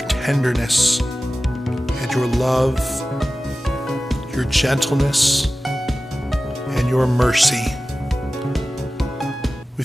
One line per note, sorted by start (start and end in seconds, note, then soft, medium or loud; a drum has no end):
0.00 0.11 E5 medium
0.00 closed hi-hat medium
0.09 0.19 B1 loud
0.09 0.31 B3 medium
0.09 0.31 D#4 medium
0.09 0.31 F#4 medium
0.09 0.31 B4 loud
0.09 1.39 D#5 medium
0.09 kick loud
0.09 closed hi-hat medium
0.22 closed hi-hat medium
0.33 0.41 B2 loud
0.33 0.53 B3 medium
0.33 0.53 D#4 medium
0.33 0.53 F#4 medium
0.33 0.53 B4 medium
0.33 closed hi-hat medium
0.44 closed hi-hat medium
0.55 0.64 B1 loud
0.55 0.75 B3 medium
0.55 0.75 D#4 medium
0.55 0.75 F#4 medium
0.55 0.75 B4 medium
0.55 kick loud
0.55 snare loud
0.67 closed hi-hat medium
0.77 0.86 B1 loud
0.77 0.97 B3 medium
0.77 0.97 D#4 medium
0.77 0.97 F#4 medium
0.77 0.97 B4 loud
0.77 closed hi-hat medium
0.89 closed hi-hat soft
1.00 1.08 B1 loud
1.00 1.19 B3 loud
1.00 1.19 D#4 loud
1.00 1.19 F#4 loud
1.00 1.19 B4 loud
1.00 kick loud
1.00 closed hi-hat medium
1.11 closed hi-hat medium
1.22 1.30 B1 loud
1.22 1.42 B3 medium
1.22 1.41 D#4 medium
1.22 1.41 F#4 medium
1.22 1.41 B4 loud
1.22 closed hi-hat medium
1.33 1.42 B1 loud
1.33 closed hi-hat medium
1.44 1.53 B1 loud
1.44 1.64 B3 medium
1.44 1.64 D#4 medium
1.44 1.64 F#4 medium
1.44 1.64 B4 loud
1.44 1.65 G#5 medium
1.44 kick loud
1.44 high tom medium
1.55 mid tom medium
1.66 1.75 B2 loud
1.66 1.86 B3 medium
1.66 1.86 D#4 medium
1.66 1.86 F#4 medium
1.66 1.86 A4 loud
1.66 1.87 F#5 medium
1.66 mid tom medium
1.77 floor tom medium
1.89 1.97 C#2 loud
1.89 2.08 C#4 loud
1.89 2.08 E4 loud
1.89 2.08 G#4 loud
1.89 2.08 B4 loud
1.89 kick loud
1.89 crash medium
2.09 2.19 C#3 loud
2.09 2.30 C#4 medium
2.09 2.30 E4 medium
2.09 2.30 G#4 medium
2.09 2.30 B4 medium
2.09 2.79 G#5 loud
2.09 closed hi-hat medium
2.33 2.42 C#2 loud
2.33 2.53 C#4 medium
2.33 2.53 E4 medium
2.33 2.53 G#4 medium
2.33 2.53 B4 medium
2.33 kick loud
2.33 snare loud
2.33 closed hi-hat medium
2.55 2.64 C#2 loud
2.55 2.75 C#4 medium
2.55 2.75 E4 medium
2.55 2.75 G#4 medium
2.55 2.75 B4 medium
2.55 closed hi-hat medium
2.66 2.75 C#2 loud
2.76 2.97 C#4 medium
2.76 2.97 E4 medium
2.76 2.97 G#4 medium
2.76 2.97 B4 medium
2.76 3.22 E5 loud
2.76 kick loud
2.76 closed hi-hat medium
2.89 2.97 C#2 loud
3.00 3.19 C#4 loud
3.00 3.19 E4 medium
3.00 3.19 G#4 medium
3.00 3.19 B4 loud
3.00 closed hi-hat medium
3.11 3.19 C#3 loud
3.20 3.31 C#2 loud
3.20 3.42 C#4 loud
3.20 3.42 E4 medium
3.20 3.42 G#4 medium
3.20 3.42 B4 loud
3.20 3.67 D#5 medium
3.20 kick loud
3.20 snare loud
3.20 closed hi-hat medium
3.44 3.53 C#2 loud
3.44 3.64 C#4 medium
3.44 3.64 E4 medium
3.44 3.64 G#4 medium
3.44 3.64 B4 medium
3.44 open hi-hat medium
3.65 3.75 C#2 loud
3.65 3.86 C#4 loud
3.65 3.86 E4 medium
3.65 3.86 G#4 medium
3.65 3.86 B4 loud
3.65 3.88 C#5 medium
3.65 kick loud
3.65 closed hi-hat medium
3.87 3.97 C#3 loud
3.87 4.08 C#4 medium
3.87 4.08 E4 medium
3.87 4.08 G#4 medium
3.87 4.73 B4 loud
3.87 4.08 B4 medium
3.87 closed hi-hat medium
4.11 4.19 C#2 loud
4.11 4.30 C#4 medium
4.11 4.30 E4 medium
4.11 4.30 G#4 medium
4.11 4.30 B4 medium
4.11 kick loud
4.11 snare loud
4.11 closed hi-hat medium
4.33 4.42 C#2 loud
4.33 4.53 C#4 medium
4.33 4.53 E4 medium
4.33 4.53 G#4 medium
4.33 4.53 B4 medium
4.33 closed hi-hat medium
4.44 4.53 C#2 loud
4.55 4.75 C#4 medium
4.55 4.75 E4 medium
4.55 4.75 G#4 medium
4.55 4.75 B4 loud
4.55 kick loud
4.55 closed hi-hat medium
4.66 4.75 C#2 loud
4.77 4.97 C#4 loud
4.77 4.97 E4 loud
4.77 4.97 G#4 loud
4.77 4.97 B4 loud
4.77 closed hi-hat medium
4.89 4.97 C#3 loud
5.00 5.08 C#2 loud
5.00 5.19 C#4 loud
5.00 5.19 E4 loud
5.00 5.19 G#4 loud
5.00 5.19 B4 loud
5.00 kick loud
5.00 snare loud
5.00 closed hi-hat medium
5.22 5.47 C#2 loud
5.22 5.61 C#4 medium
5.22 5.61 F#4 medium
5.22 5.61 A4 medium
5.22 5.61 C#5 loud
5.22 open hi-hat medium
5.44 kick loud
5.44 closed hi-hat medium
5.65 5.75 C#3 loud
5.65 5.86 C#4 medium
5.65 5.86 F#4 medium
5.65 5.86 A4 medium
5.65 5.86 C#5 medium
5.65 6.28 F#5 loud
5.65 closed hi-hat medium
5.88 5.97 C#2 loud
5.88 6.08 C#4 medium
5.88 6.08 F#4 medium
5.88 6.08 A4 medium
5.88 6.08 D#5 medium
5.88 kick loud
5.88 snare loud
5.88 closed hi-hat medium
6.11 6.19 C#2 loud
6.11 6.30 C#4 medium
6.11 6.30 F#4 medium
6.11 6.30 A4 medium
6.11 6.30 C#5 medium
6.11 closed hi-hat medium
6.22 6.30 C#2 loud
6.32 6.53 C#4 medium
6.32 6.53 F#4 medium
6.32 6.53 A4 medium
6.32 6.53 C#5 medium
6.32 6.78 D#5 loud
6.32 kick loud
6.32 closed hi-hat medium
6.44 6.53 C#2 loud
6.55 6.75 C#4 loud
6.55 6.75 F#4 medium
6.55 6.75 A4 medium
6.55 6.75 C#5 loud
6.55 closed hi-hat medium
6.66 6.75 C#3 loud
6.76 6.86 C#2 loud
6.76 6.97 C#4 loud
6.76 6.97 F#4 medium
6.76 6.97 A4 medium
6.76 7.23 C#5 medium
6.76 6.97 D#5 loud
6.76 kick loud
6.76 snare loud
6.76 closed hi-hat medium
7.00 7.08 C#2 loud
7.00 7.19 C#4 medium
7.00 7.19 F#4 medium
7.00 7.19 A4 medium
7.00 7.19 C#5 medium
7.00 open hi-hat medium
7.21 7.30 C#2 loud
7.21 7.42 C#4 loud
7.21 7.42 F#4 medium
7.21 7.42 A4 medium
7.21 7.42 C#5 loud
7.21 7.44 E5 loud
7.21 kick loud
7.21 closed hi-hat medium
7.43 7.53 C#3 loud
7.43 7.64 C#4 medium
7.43 7.64 F#4 medium
7.43 7.64 A4 medium
7.43 7.64 E5 medium
7.43 8.28 F#5 loud
7.43 closed hi-hat medium
7.66 7.75 C#2 loud
7.66 7.86 C#4 medium
7.66 7.86 F#4 medium
7.66 7.86 A4 medium
7.66 7.86 C#5 medium
7.66 kick loud
7.66 snare loud
7.66 closed hi-hat medium
7.89 7.97 C#2 loud
7.89 8.08 C#4 medium
7.89 8.08 F#4 medium
7.89 8.08 A4 medium
7.89 8.08 C#5 medium
7.89 closed hi-hat medium
8.00 8.08 C#2 loud
8.11 8.30 C#4 medium
8.11 8.30 F#4 medium
8.11 8.30 A4 medium
8.11 8.30 B4 loud
8.11 kick loud
8.11 closed hi-hat medium
8.22 8.30 C#2 medium
8.33 8.53 C#4 loud
8.33 8.53 F#4 loud
8.33 8.53 A4 loud
8.33 8.53 C#5 loud
8.33 closed hi-hat medium
8.44 8.53 C#3 loud
8.55 8.64 C#2 loud
8.55 8.75 C#4 loud
8.55 8.75 F#4 loud
8.55 8.75 A4 loud
8.55 8.75 E5 loud
8.55 kick loud
8.55 snare loud
8.55 closed hi-hat medium
8.78 8.86 C#2 loud
8.78 8.97 C#4 medium
8.78 8.97 F#4 medium
8.78 8.97 A4 medium
8.78 8.97 C#5 loud
8.78 closed hi-hat medium
9.00 9.08 C#2 loud
9.00 9.19 C#4 loud
9.00 9.19 E4 loud
9.00 9.19 G#4 loud
9.00 9.19 B4 loud
9.00 kick loud
9.00 closed hi-hat medium
9.20 9.30 C#3 loud
9.20 9.42 C#4 medium
9.20 9.42 C#5 medium
9.20 9.63 G#5 loud
9.20 closed hi-hat medium
9.44 9.53 C#2 loud
9.44 9.63 C#4 medium
9.44 9.63 E4 medium
9.44 9.63 G#4 medium
9.44 9.63 B4 medium
9.44 kick loud
9.44 snare loud
9.44 closed hi-hat medium